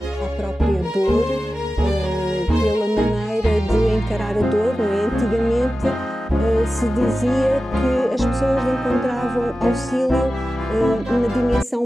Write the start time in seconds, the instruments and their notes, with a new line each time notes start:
Already playing: upright bass C#2, string section C#4 F4 G#4, violin section D#5
0.13 violin section C#5
0.59 upright bass D2, nylon-string guitar D3 A#3 D4 G#4, string section A#3 D4 G#4
0.84 violin section A#4
1.06 upright bass D2, nylon-string guitar D3 A#3 D4 G#4, string section A#3 D4 G#4, violin section C5
1.55 violin section A#4
1.77 upright bass D2, nylon-string guitar D3 A#3 D4 G#4, string section A#3 D4 G#4
1.87 violin section D5
2.03 violin section A#4
2.48 upright bass D#2, nylon-string guitar D#3 A#3 D#4 G#4, string section A#3 D#4 G#4
2.53 violin section C5
2.75 violin section A#4
2.96 upright bass A#1, nylon-string guitar D#3 A#3 D#4 G#4, string section A#3 D#4 G#4
3.15 violin section A#4
3.21 violin section G#4
3.43 upright bass D#2, string section G3 D#4 F4, violin section G4
3.68 upright bass A#1, nylon-string guitar D#3 G3 D#4 F4, string section G3 D#4 F4
4.18 bandoneon C#4
4.39 upright bass F2, nylon-string guitar C3 F3 G#3 C4 F4, bandoneon F3 G#3 C4, string section G#3 C4 F4
4.77 bandoneon G#3 C4 D#4
5.11 upright bass C2, nylon-string guitar C3 F3 G#3 C4 F4, string section G#3 C4 F4, bandoneon C#4
5.37 bandoneon F3 G#3 C4
5.60 bandoneon C4
5.82 upright bass F2, nylon-string guitar C3 F3 G#3 C4 F4, string section G#3 C4 F4, bandoneon G#3 C4 D#4
6.29 upright bass C#2, nylon-string guitar C#3 F3 G#3 C#4 F4, bandoneon F3 G#3 C#4, string section G#3 C#4 F4
6.56 bandoneon D#4
6.78 bandoneon F4
7.00 upright bass G#1, nylon-string guitar C#3 F3 G#3 C#4 F4, string section G#3 C#4 F4, bandoneon D#4
7.24 bandoneon F3 G#3 C#4
7.49 bandoneon D#4
7.71 upright bass C#2, nylon-string guitar C#3 F3 G#3 C#4 F4, string section G#3 C#4 F4, bandoneon F4
7.96 bandoneon C#4
8.18 upright bass A#1, string section C#3 A#3 C4, nylon-string guitar F3 A#3 C#4 F4 C5, bandoneon F3 C4
8.56 bandoneon C4 D#4
8.90 upright bass F1, string section C#3 A#3 C4, nylon-string guitar F3 A#3 C#4 F4 C5, bandoneon C#4
9.15 bandoneon F3 C4
9.39 bandoneon C4
9.61 upright bass A#1, nylon-string guitar F3 A#3 C#4 F4 C5, string section A#3 C4 C#4, bandoneon C#4
9.87 bandoneon C#4
10.09 upright bass C2, nylon-string guitar C3 E3 G3 C4 E4, bandoneon E3 G3 C4, string section G3 C4 E4
10.34 bandoneon E4
10.59 bandoneon F4
10.80 upright bass G1, nylon-string guitar C3 E3 G3 C4 E4, string section G3 C4 E4, bandoneon E4
11.06 bandoneon E3 G3 C4, violin section C5
11.29 bandoneon F4, violin section F5
11.52 upright bass C2, nylon-string guitar C3 E3 G3 C4 E4, string section G3 C4 E4, bandoneon G4, violin section G5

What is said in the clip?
à própria dor, uh, pela maneira de encarar a dor, não é? Antigamente uh, se dizia que as pessoas encontravam auxílio uh, na dimensão